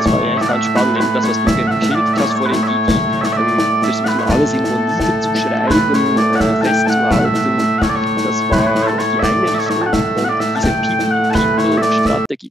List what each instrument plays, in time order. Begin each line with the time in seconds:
Already playing: bagpipes A2 A3
0.05 bagpipes C#5, concert bass drum, snare
0.37 bagpipes D5 E5, snare
0.49 bagpipes F#5
0.53 bagpipes E5
0.65 snare
0.76 bagpipes B4, snare
0.96 bagpipes B4 C#5, snare
1.24 bagpipes C#5, snare
1.35 snare
1.47 bagpipes E5, concert bass drum, snare
1.67 bagpipes E5 F#5, snare
1.82 snare
1.91 bagpipes D5 F#5
2.06 snare
2.13 bagpipes E5, snare
2.17 bagpipes C#5
2.29 bagpipes D5
2.35 bagpipes C#5
2.41 snare
2.46 bagpipes B4
2.51 bagpipes C#5, snare
2.63 bagpipes E5
2.67 bagpipes C#5
2.88 concert bass drum, snare
3.12 snare
3.21 bagpipes C#5 E5, snare
3.32 bagpipes E5
3.37 bagpipes D5
3.47 snare
3.58 snare
3.82 bagpipes E5, snare
3.94 snare
4.04 bagpipes B4 F#5, snare
4.17 bagpipes C#5, snare
4.23 bagpipes B4
4.29 bagpipes A4, concert bass drum, snare
4.53 snare
4.64 snare
4.88 snare
5.00 concert bass drum, snare
5.23 snare
5.35 snare
5.67 bagpipes B4 C#5, concert bass drum, snare
5.93 bagpipes C#5, snare
6.05 snare
6.16 bagpipes D5, snare
6.35 bagpipes F#5
6.40 bagpipes E5, concert bass drum, snare
6.61 bagpipes A5, snare
6.66 bagpipes G5
6.75 snare
6.86 bagpipes F#5 A5, snare
7.11 bagpipes E5, concert bass drum, snare
7.19 bagpipes F#5
7.25 bagpipes E5
7.34 snare
7.58 snare
7.79 bagpipes C#5 F#5, concert bass drum, snare
7.89 bagpipes D5
7.95 bagpipes C#5
8.05 snare
8.17 snare
8.40 snare
8.52 bagpipes B4, concert bass drum, snare
8.59 bagpipes C#5
8.66 bagpipes B4
8.75 snare
8.83 bagpipes C#5
8.87 bagpipes A4, snare
8.99 bagpipes C#5, snare
9.19 bagpipes D5 E5, concert bass drum, snare
9.46 snare
9.54 bagpipes C#5 E5, snare
9.66 bagpipes C#5 E5, snare
9.82 bagpipes A5
9.86 bagpipes F#5
9.93 bagpipes E5, concert bass drum, snare
10.17 snare
10.24 bagpipes F#5
10.29 bagpipes D5
10.40 bagpipes E5, snare
10.56 bagpipes A5
10.63 bagpipes G5, concert bass drum, snare
10.88 snare
10.99 snare
11.11 bagpipes F#5
11.23 snare
11.30 bagpipes A5
11.34 bagpipes B4, concert bass drum, snare
11.58 bagpipes C#5, snare
11.70 snare
11.77 bagpipes E5
11.82 bagpipes D5, snare
12.05 bagpipes E5, concert bass drum, snare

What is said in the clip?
das war eigentlich ganz spannend, eben das, was du geschildert hast vorhin, die, die dann versuchen, alles irgendwo niederzuschreiben, äh, festzuhalten. Das war die eine Richtung. Und diese People-to-People-Strategie,